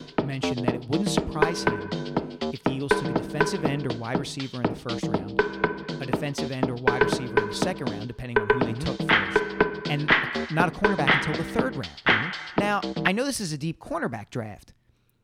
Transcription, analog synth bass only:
0, 0, Header, 1, 2, 480
1, 0, Start_track
1, 0, Key_signature, -3, "minor"
1, 0, Tempo, 495868
1, 656, Time_signature, 4, 2, 24, 8
1, 12666, End_track
2, 0, Start_track
2, 0, Title_t, "Analog synth bass"
2, 0, Program_c, 0, 38
2, 416, Note_on_c, 0, 41, 104
2, 503, Note_off_c, 0, 41, 0
2, 548, Note_on_c, 0, 31, 78
2, 620, Note_off_c, 0, 31, 0
2, 657, Note_on_c, 0, 36, 98
2, 743, Note_off_c, 0, 36, 0
2, 897, Note_on_c, 0, 36, 87
2, 983, Note_off_c, 0, 36, 0
2, 1028, Note_on_c, 0, 36, 82
2, 1797, Note_off_c, 0, 36, 0
2, 1857, Note_on_c, 0, 31, 79
2, 2277, Note_off_c, 0, 31, 0
2, 2336, Note_on_c, 0, 39, 93
2, 2423, Note_off_c, 0, 39, 0
2, 2817, Note_on_c, 0, 36, 87
2, 2903, Note_off_c, 0, 36, 0
2, 2949, Note_on_c, 0, 36, 78
2, 3718, Note_off_c, 0, 36, 0
2, 4497, Note_on_c, 0, 36, 102
2, 4583, Note_off_c, 0, 36, 0
2, 4737, Note_on_c, 0, 36, 87
2, 4823, Note_off_c, 0, 36, 0
2, 4868, Note_on_c, 0, 36, 80
2, 5637, Note_off_c, 0, 36, 0
2, 5697, Note_on_c, 0, 31, 80
2, 6117, Note_off_c, 0, 31, 0
2, 6176, Note_on_c, 0, 39, 96
2, 6262, Note_off_c, 0, 39, 0
2, 6656, Note_on_c, 0, 36, 86
2, 6743, Note_off_c, 0, 36, 0
2, 6789, Note_on_c, 0, 36, 80
2, 7558, Note_off_c, 0, 36, 0
2, 7617, Note_on_c, 0, 34, 97
2, 7782, Note_off_c, 0, 34, 0
2, 8338, Note_on_c, 0, 36, 99
2, 8424, Note_off_c, 0, 36, 0
2, 8579, Note_on_c, 0, 36, 86
2, 8664, Note_off_c, 0, 36, 0
2, 8711, Note_on_c, 0, 36, 80
2, 9479, Note_off_c, 0, 36, 0
2, 9540, Note_on_c, 0, 31, 80
2, 9958, Note_off_c, 0, 31, 0
2, 10019, Note_on_c, 0, 39, 96
2, 10104, Note_off_c, 0, 39, 0
2, 10498, Note_on_c, 0, 36, 84
2, 10584, Note_off_c, 0, 36, 0
2, 10630, Note_on_c, 0, 36, 82
2, 11398, Note_off_c, 0, 36, 0
2, 12177, Note_on_c, 0, 36, 102
2, 12263, Note_off_c, 0, 36, 0
2, 12419, Note_on_c, 0, 36, 88
2, 12504, Note_off_c, 0, 36, 0
2, 12549, Note_on_c, 0, 36, 82
2, 12666, Note_off_c, 0, 36, 0
2, 12666, End_track
0, 0, End_of_file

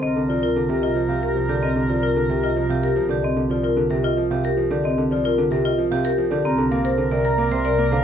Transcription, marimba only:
0, 0, Header, 1, 2, 480
1, 0, Start_track
1, 0, Key_signature, -3, "minor"
1, 0, Tempo, 535714
1, 17, Time_signature, 3, 2, 24, 8
1, 7195, End_track
2, 0, Start_track
2, 0, Title_t, "Marimba"
2, 0, Program_c, 0, 12
2, 24, Note_on_c, 0, 60, 95
2, 176, Note_off_c, 0, 60, 0
2, 267, Note_on_c, 0, 65, 73
2, 375, Note_off_c, 0, 65, 0
2, 385, Note_on_c, 0, 65, 98
2, 536, Note_off_c, 0, 65, 0
2, 626, Note_on_c, 0, 70, 76
2, 744, Note_on_c, 0, 65, 99
2, 776, Note_off_c, 0, 70, 0
2, 896, Note_off_c, 0, 65, 0
2, 982, Note_on_c, 0, 67, 73
2, 1103, Note_on_c, 0, 70, 90
2, 1135, Note_off_c, 0, 67, 0
2, 1255, Note_off_c, 0, 70, 0
2, 1338, Note_on_c, 0, 67, 72
2, 1457, Note_on_c, 0, 60, 90
2, 1494, Note_off_c, 0, 67, 0
2, 1613, Note_off_c, 0, 60, 0
2, 1699, Note_on_c, 0, 65, 77
2, 1810, Note_off_c, 0, 65, 0
2, 1820, Note_on_c, 0, 65, 98
2, 1974, Note_off_c, 0, 65, 0
2, 2060, Note_on_c, 0, 70, 73
2, 2182, Note_on_c, 0, 65, 98
2, 2214, Note_off_c, 0, 70, 0
2, 2335, Note_off_c, 0, 65, 0
2, 2422, Note_on_c, 0, 67, 80
2, 2541, Note_on_c, 0, 70, 98
2, 2575, Note_off_c, 0, 67, 0
2, 2694, Note_off_c, 0, 70, 0
2, 2785, Note_on_c, 0, 67, 76
2, 2905, Note_on_c, 0, 60, 90
2, 2936, Note_off_c, 0, 67, 0
2, 3056, Note_off_c, 0, 60, 0
2, 3146, Note_on_c, 0, 65, 75
2, 3252, Note_off_c, 0, 65, 0
2, 3263, Note_on_c, 0, 65, 97
2, 3415, Note_off_c, 0, 65, 0
2, 3499, Note_on_c, 0, 70, 80
2, 3623, Note_on_c, 0, 65, 102
2, 3654, Note_off_c, 0, 70, 0
2, 3775, Note_off_c, 0, 65, 0
2, 3863, Note_on_c, 0, 67, 78
2, 3985, Note_on_c, 0, 70, 103
2, 4016, Note_off_c, 0, 67, 0
2, 4136, Note_off_c, 0, 70, 0
2, 4226, Note_on_c, 0, 67, 75
2, 4346, Note_on_c, 0, 60, 100
2, 4376, Note_off_c, 0, 67, 0
2, 4496, Note_off_c, 0, 60, 0
2, 4589, Note_on_c, 0, 65, 84
2, 4695, Note_off_c, 0, 65, 0
2, 4706, Note_on_c, 0, 65, 113
2, 4856, Note_off_c, 0, 65, 0
2, 4945, Note_on_c, 0, 70, 87
2, 5063, Note_on_c, 0, 65, 102
2, 5096, Note_off_c, 0, 70, 0
2, 5215, Note_off_c, 0, 65, 0
2, 5301, Note_on_c, 0, 67, 82
2, 5421, Note_on_c, 0, 70, 114
2, 5455, Note_off_c, 0, 67, 0
2, 5574, Note_off_c, 0, 70, 0
2, 5661, Note_on_c, 0, 67, 80
2, 5780, Note_on_c, 0, 60, 113
2, 5815, Note_off_c, 0, 67, 0
2, 5934, Note_off_c, 0, 60, 0
2, 6019, Note_on_c, 0, 70, 87
2, 6127, Note_off_c, 0, 70, 0
2, 6138, Note_on_c, 0, 70, 109
2, 6294, Note_off_c, 0, 70, 0
2, 6375, Note_on_c, 0, 74, 92
2, 6496, Note_on_c, 0, 70, 114
2, 6532, Note_off_c, 0, 74, 0
2, 6653, Note_off_c, 0, 70, 0
2, 6735, Note_on_c, 0, 72, 91
2, 6854, Note_on_c, 0, 74, 112
2, 6892, Note_off_c, 0, 72, 0
2, 7012, Note_off_c, 0, 74, 0
2, 7094, Note_on_c, 0, 72, 85
2, 7195, Note_off_c, 0, 72, 0
2, 7195, End_track
0, 0, End_of_file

